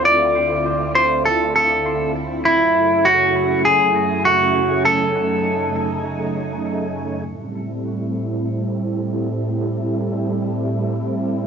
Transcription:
0, 0, Header, 1, 3, 480
1, 0, Start_track
1, 0, Tempo, 600000
1, 42, Time_signature, 4, 2, 24, 8
1, 9175, End_track
2, 0, Start_track
2, 0, Title_t, "Clean electric guitar"
2, 0, Program_c, 0, 27
2, 41, Note_on_c, 0, 74, 108
2, 730, Note_off_c, 0, 74, 0
2, 762, Note_on_c, 0, 72, 91
2, 986, Note_off_c, 0, 72, 0
2, 1003, Note_on_c, 0, 69, 90
2, 1226, Note_off_c, 0, 69, 0
2, 1244, Note_on_c, 0, 69, 81
2, 1691, Note_off_c, 0, 69, 0
2, 1962, Note_on_c, 0, 64, 88
2, 2440, Note_on_c, 0, 66, 90
2, 2456, Note_off_c, 0, 64, 0
2, 2889, Note_off_c, 0, 66, 0
2, 2920, Note_on_c, 0, 68, 98
2, 3399, Note_off_c, 0, 68, 0
2, 3402, Note_on_c, 0, 66, 93
2, 3880, Note_off_c, 0, 66, 0
2, 3883, Note_on_c, 0, 69, 105
2, 5291, Note_off_c, 0, 69, 0
2, 9175, End_track
3, 0, Start_track
3, 0, Title_t, "String machine"
3, 0, Program_c, 1, 50
3, 0, Note_on_c, 1, 38, 81
3, 0, Note_on_c, 1, 50, 74
3, 0, Note_on_c, 1, 60, 73
3, 0, Note_on_c, 1, 64, 76
3, 0, Note_on_c, 1, 65, 91
3, 1930, Note_off_c, 1, 60, 0
3, 1931, Note_off_c, 1, 38, 0
3, 1931, Note_off_c, 1, 50, 0
3, 1931, Note_off_c, 1, 65, 0
3, 1962, Note_on_c, 1, 42, 84
3, 1962, Note_on_c, 1, 49, 74
3, 1962, Note_on_c, 1, 57, 74
3, 1962, Note_on_c, 1, 80, 90
3, 3851, Note_off_c, 1, 64, 0
3, 3883, Note_on_c, 1, 63, 74
3, 5770, Note_off_c, 1, 42, 0
3, 5770, Note_off_c, 1, 49, 0
3, 5770, Note_off_c, 1, 57, 0
3, 5770, Note_off_c, 1, 80, 0
3, 5783, Note_off_c, 1, 63, 0
3, 5802, Note_on_c, 1, 45, 77
3, 5802, Note_on_c, 1, 55, 69
3, 5802, Note_on_c, 1, 69, 86
3, 5803, Note_on_c, 1, 60, 71
3, 5803, Note_on_c, 1, 64, 70
3, 9175, Note_off_c, 1, 45, 0
3, 9175, Note_off_c, 1, 55, 0
3, 9175, Note_off_c, 1, 60, 0
3, 9175, Note_off_c, 1, 64, 0
3, 9175, Note_off_c, 1, 69, 0
3, 9175, End_track
0, 0, End_of_file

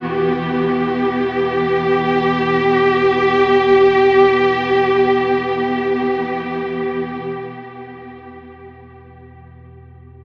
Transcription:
0, 0, Header, 1, 3, 480
1, 0, Start_track
1, 0, Key_signature, 1, "minor"
1, 0, Tempo, 500000
1, 9830, End_track
2, 0, Start_track
2, 0, Title_t, "Cello section"
2, 0, Program_c, 0, 48
2, 0, Note_on_c, 0, 52, 62
2, 0, Note_on_c, 0, 59, 68
2, 0, Note_on_c, 0, 66, 84
2, 50, Note_on_c, 0, 67, 86
2, 117, Note_off_c, 0, 66, 0
2, 6923, Note_off_c, 0, 59, 0
2, 6925, Note_off_c, 0, 52, 0
2, 6971, Note_off_c, 0, 67, 0
2, 9830, End_track
3, 0, Start_track
3, 0, Title_t, "Synth drone"
3, 0, Program_c, 1, 95
3, 0, Note_on_c, 1, 40, 72
3, 0, Note_on_c, 1, 47, 59
3, 6903, Note_off_c, 1, 40, 0
3, 6911, Note_off_c, 1, 47, 0
3, 6914, Note_on_c, 1, 40, 73
3, 6922, Note_on_c, 1, 47, 65
3, 9830, Note_off_c, 1, 40, 0
3, 9830, Note_off_c, 1, 47, 0
3, 9830, End_track
0, 0, End_of_file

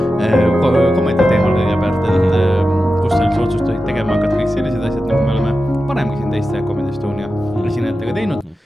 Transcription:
0, 0, Header, 1, 2, 480
1, 0, Start_track
1, 0, Key_signature, -5, "major"
1, 0, Tempo, 879765
1, 652, Time_signature, 4, 2, 24, 8
1, 1142, Tempo, 1008403
1, 2582, Tempo, 1071429
1, 4056, End_track
2, 0, Start_track
2, 0, Title_t, "Grand piano"
2, 0, Program_c, 0, 0
2, 0, Control_c, 0, 64, 127
2, 0, Note_on_c, 0, 29, 42
2, 0, Note_on_c, 0, 41, 36
2, 0, Note_on_c, 0, 56, 32
2, 0, Note_on_c, 0, 65, 36
2, 0, Note_on_c, 0, 68, 40
2, 0, Note_on_c, 0, 73, 66
2, 0, Note_on_c, 0, 75, 61
2, 66, Note_off_c, 0, 56, 0
2, 66, Note_on_c, 0, 56, 33
2, 134, Note_off_c, 0, 65, 0
2, 174, Note_off_c, 0, 73, 0
2, 180, Note_on_c, 0, 72, 57
2, 187, Note_off_c, 0, 41, 0
2, 187, Note_on_c, 0, 41, 38
2, 251, Note_off_c, 0, 56, 0
2, 294, Note_off_c, 0, 68, 0
2, 294, Note_on_c, 0, 68, 33
2, 371, Note_off_c, 0, 41, 0
2, 407, Note_on_c, 0, 73, 63
2, 414, Note_off_c, 0, 72, 0
2, 415, Note_on_c, 0, 65, 37
2, 484, Note_off_c, 0, 68, 0
2, 536, Note_on_c, 0, 56, 30
2, 605, Note_off_c, 0, 65, 0
2, 630, Note_off_c, 0, 29, 0
2, 649, Note_off_c, 0, 73, 0
2, 649, Note_on_c, 0, 72, 72
2, 654, Note_off_c, 0, 56, 0
2, 654, Note_on_c, 0, 30, 50
2, 661, Control_c, 0, 64, 0
2, 663, Note_off_c, 0, 75, 0
2, 740, Control_c, 0, 64, 127
2, 780, Note_on_c, 0, 66, 42
2, 902, Note_on_c, 0, 63, 35
2, 972, Note_off_c, 0, 66, 0
2, 1017, Note_on_c, 0, 58, 33
2, 1096, Note_off_c, 0, 63, 0
2, 1136, Note_on_c, 0, 70, 46
2, 1139, Note_on_c, 0, 42, 40
2, 1140, Note_off_c, 0, 72, 0
2, 1208, Note_off_c, 0, 58, 0
2, 1253, Note_on_c, 0, 66, 35
2, 1324, Note_off_c, 0, 42, 0
2, 1374, Note_on_c, 0, 63, 33
2, 1449, Note_off_c, 0, 66, 0
2, 1498, Note_on_c, 0, 58, 30
2, 1573, Note_off_c, 0, 63, 0
2, 1605, Note_off_c, 0, 30, 0
2, 1621, Note_off_c, 0, 70, 0
2, 1623, Note_off_c, 0, 58, 0
2, 1625, Note_on_c, 0, 77, 56
2, 1631, Note_on_c, 0, 32, 44
2, 1634, Control_c, 0, 64, 0
2, 1722, Control_c, 0, 64, 127
2, 1746, Note_on_c, 0, 65, 37
2, 1858, Note_on_c, 0, 61, 35
2, 1931, Note_off_c, 0, 65, 0
2, 1974, Note_on_c, 0, 56, 32
2, 2043, Note_off_c, 0, 61, 0
2, 2081, Note_off_c, 0, 32, 0
2, 2090, Note_off_c, 0, 56, 0
2, 2090, Note_on_c, 0, 75, 54
2, 2092, Note_off_c, 0, 77, 0
2, 2094, Note_on_c, 0, 32, 40
2, 2100, Control_c, 0, 64, 0
2, 2180, Control_c, 0, 64, 127
2, 2204, Note_on_c, 0, 65, 30
2, 2322, Note_on_c, 0, 60, 32
2, 2399, Note_off_c, 0, 65, 0
2, 2446, Note_on_c, 0, 58, 28
2, 2526, Note_off_c, 0, 60, 0
2, 2568, Note_off_c, 0, 32, 0
2, 2574, Note_on_c, 0, 73, 50
2, 2579, Note_off_c, 0, 58, 0
2, 2581, Note_off_c, 0, 75, 0
2, 2581, Note_on_c, 0, 37, 38
2, 2589, Control_c, 0, 64, 0
2, 2679, Control_c, 0, 64, 127
2, 2701, Note_on_c, 0, 65, 31
2, 2833, Note_on_c, 0, 61, 29
2, 2900, Note_off_c, 0, 65, 0
2, 2957, Note_on_c, 0, 56, 27
2, 3025, Note_off_c, 0, 61, 0
2, 3080, Note_on_c, 0, 44, 27
2, 3145, Note_off_c, 0, 56, 0
2, 3197, Note_on_c, 0, 65, 26
2, 3267, Note_off_c, 0, 44, 0
2, 3319, Note_on_c, 0, 61, 24
2, 3386, Note_off_c, 0, 65, 0
2, 3440, Note_on_c, 0, 56, 25
2, 3507, Note_off_c, 0, 61, 0
2, 3533, Note_off_c, 0, 37, 0
2, 3561, Note_on_c, 0, 44, 27
2, 3628, Note_off_c, 0, 56, 0
2, 3675, Note_on_c, 0, 65, 30
2, 3747, Note_off_c, 0, 44, 0
2, 3789, Note_on_c, 0, 61, 27
2, 3861, Note_off_c, 0, 65, 0
2, 3904, Note_on_c, 0, 56, 25
2, 3975, Note_off_c, 0, 61, 0
2, 4018, Note_off_c, 0, 73, 0
2, 4023, Note_on_c, 0, 44, 26
2, 4056, Note_off_c, 0, 44, 0
2, 4056, Note_off_c, 0, 56, 0
2, 4056, End_track
0, 0, End_of_file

